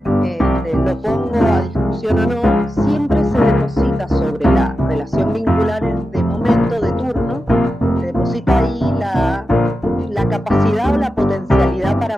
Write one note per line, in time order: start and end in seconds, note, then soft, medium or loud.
0.05 0.21 G1 medium
0.05 0.20 G2 medium
0.05 0.20 D3 soft
0.05 0.20 G3 soft
0.05 0.21 B3 soft
0.05 0.21 G4 medium
0.40 0.54 C2 medium
0.40 0.55 C2 medium
0.40 0.54 C3 medium
0.40 0.54 F3 medium
0.40 0.55 G3 medium
0.40 0.54 C4 medium
0.40 0.55 G4 medium
0.73 0.88 C2 soft
0.73 0.88 C3 soft
0.73 0.88 E3 soft
0.73 0.88 G3 soft
0.73 0.88 C4 soft
0.73 0.88 G4 soft
1.06 1.22 G1 soft
1.06 1.22 G1 medium
1.06 1.22 G2 soft
1.06 1.22 E3 soft
1.06 1.22 G3 soft
1.06 1.22 C4 soft
1.06 1.22 G4 soft
1.24 1.40 D#2 soft
1.29 1.34 D2 soft
1.29 1.38 D#2 soft
1.37 1.42 E2 medium
1.37 1.56 C3 medium
1.41 1.56 F2 medium
1.41 1.56 F3 medium
1.41 1.56 G#3 medium
1.41 1.56 F4 medium
1.75 1.90 C2 soft
1.75 1.91 C2 soft
1.75 1.90 C3 soft
1.75 1.90 F3 soft
1.75 1.91 G#3 soft
1.75 1.91 F4 soft
2.10 2.24 F2 medium
2.10 2.25 F2 medium
2.10 2.25 C3 soft
2.10 2.25 F3 soft
2.10 2.25 G#3 soft
2.10 2.25 F4 soft
2.43 2.58 C#2 medium
2.43 2.58 C#3 medium
2.43 2.58 F3 medium
2.43 2.58 G#3 medium
2.43 2.59 F4 medium
2.77 2.92 G#1 medium
2.77 2.91 G#2 medium
2.77 2.92 C#3 soft
2.77 2.91 F3 soft
2.77 2.92 G#3 soft
2.77 2.92 F4 soft
3.10 3.25 C#2 medium
3.10 3.25 C#3 medium
3.10 3.24 F3 soft
3.10 3.25 G#3 soft
3.10 3.25 F4 soft
3.27 3.36 A#1 soft
3.27 3.43 B1 medium
3.34 3.39 B1 medium
3.38 3.43 C2 medium
3.38 3.57 C#2 medium
3.38 3.57 C#3 medium
3.38 3.57 F3 medium
3.38 3.57 A#3 medium
3.38 3.57 F4 medium
3.44 3.58 C#2 medium
3.76 3.92 C#2 medium
3.76 3.92 C#3 medium
3.76 3.92 F3 soft
3.76 3.92 A#3 soft
3.76 3.92 F4 medium
4.11 4.25 C#2 medium
4.11 4.25 C#2 soft
4.11 4.26 C#3 medium
4.11 4.25 F3 soft
4.11 4.26 A#3 soft
4.11 4.25 F4 soft
4.44 4.59 C2 medium
4.44 4.59 C3 medium
4.44 4.59 F3 medium
4.44 4.59 G3 medium
4.44 4.60 F4 medium
4.79 4.93 C2 medium
4.79 4.93 C2 soft
4.79 4.93 C3 soft
4.79 4.93 E3 soft
4.79 4.94 G3 soft
4.79 4.94 E4 soft
5.13 5.28 G1 medium
5.13 5.28 G1 soft
5.13 5.28 G2 soft
5.13 5.28 C3 soft
5.13 5.28 E3 soft
5.13 5.28 G3 soft
5.13 5.28 E4 soft
5.47 5.62 F2 medium
5.47 5.62 C3 medium
5.47 5.62 F3 medium
5.47 5.62 A3 medium
5.47 5.62 F4 medium
5.81 5.96 C2 medium
5.81 5.96 C2 soft
5.81 5.96 C3 soft
5.81 5.96 F3 soft
5.81 5.96 A3 soft
5.81 5.96 F4 soft
6.15 6.29 F2 soft
6.15 6.30 F2 soft
6.15 6.29 C3 soft
6.15 6.30 F3 soft
6.15 6.29 A3 soft
6.15 6.30 F4 soft
6.31 6.48 G#1 soft
6.36 6.41 G1 soft
6.41 6.45 G#1 medium
6.41 6.49 A1 medium
6.48 6.63 A#1 medium
6.48 6.63 A#2 medium
6.48 6.63 C#3 medium
6.48 6.63 F3 medium
6.48 6.63 A#3 medium
6.48 6.63 F4 medium
6.82 6.96 F1 medium
6.82 6.96 F1 soft
6.82 6.96 F2 medium
6.82 6.96 C#3 soft
6.82 6.96 F3 soft
6.82 6.96 A#3 soft
6.82 6.96 F4 soft
7.15 7.29 A#1 soft
7.15 7.30 A#1 medium
7.15 7.30 A#2 soft
7.15 7.30 C#3 soft
7.15 7.30 F3 soft
7.15 7.30 A#3 soft
7.15 7.30 F4 soft
7.48 7.63 A#1 medium
7.48 7.63 A#2 medium
7.48 7.63 C3 medium
7.48 7.63 F3 medium
7.48 7.63 A#3 medium
7.48 7.63 F4 medium
7.81 7.96 F1 soft
7.81 7.96 F1 medium
7.81 7.96 F2 soft
7.81 7.95 C3 soft
7.81 7.96 F3 soft
7.81 7.96 A#3 soft
7.81 7.96 F4 soft
8.14 8.29 A#1 soft
8.14 8.29 A#1 medium
8.14 8.29 A#2 soft
8.14 8.29 C3 soft
8.14 8.29 F3 soft
8.14 8.29 A#3 soft
8.14 8.29 F4 soft
8.47 8.62 C2 medium
8.47 8.63 C2 medium
8.47 8.62 C3 medium
8.47 8.62 E3 medium
8.47 8.62 G3 soft
8.47 8.62 E4 medium
8.81 8.96 G1 soft
8.81 8.96 G2 soft
8.81 8.96 C3 soft
8.81 8.96 E3 soft
8.81 8.96 G3 soft
8.81 8.96 E4 soft
9.14 9.30 C2 soft
9.14 9.30 C2 medium
9.14 9.30 C3 soft
9.14 9.30 E3 soft
9.14 9.30 G3 soft
9.14 9.30 E4 soft
9.49 9.64 A#1 medium
9.49 9.65 A#2 medium
9.49 9.64 D3 medium
9.49 9.64 F3 medium
9.49 9.65 A#3 soft
9.49 9.64 F4 medium
9.83 9.98 F1 medium
9.83 9.98 F1 soft
9.83 9.98 F2 soft
9.83 9.98 D3 soft
9.83 9.98 F3 soft
9.83 9.98 A#3 soft
9.83 9.98 F4 soft
10.17 10.32 A#1 soft
10.17 10.32 A#2 soft
10.17 10.32 D3 soft
10.17 10.32 F3 soft
10.17 10.32 A#3 soft
10.17 10.32 F4 soft
10.50 10.65 G1 medium
10.50 10.66 G1 medium
10.50 10.65 G2 medium
10.50 10.65 D3 medium
10.50 10.65 G3 medium
10.50 10.65 B3 medium
10.50 10.65 G4 medium
10.84 10.99 D2 soft
10.84 10.99 D2 medium
10.84 10.98 D3 soft
10.84 10.98 G3 soft
10.84 10.98 B3 soft
10.84 10.98 G4 soft
11.17 11.32 G1 medium
11.17 11.31 G2 soft
11.17 11.32 D3 soft
11.17 11.32 G3 soft
11.17 11.31 B3 soft
11.17 11.32 G4 soft
11.50 11.65 C2 medium
11.50 11.64 C3 medium
11.50 11.64 E3 medium
11.50 11.64 G3 medium
11.50 11.64 C4 medium
11.50 11.65 G4 medium
11.83 11.98 G1 medium
11.83 11.98 G2 soft
11.83 11.98 E3 soft
11.83 11.98 G3 soft
11.83 11.98 C4 soft
11.83 11.98 G4 soft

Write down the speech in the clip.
este, lo pongo a discusión o no, siempre se deposita sobre la relación vincular de momento, de turno, se deposita ahí la, la capacidad o la potencialidad para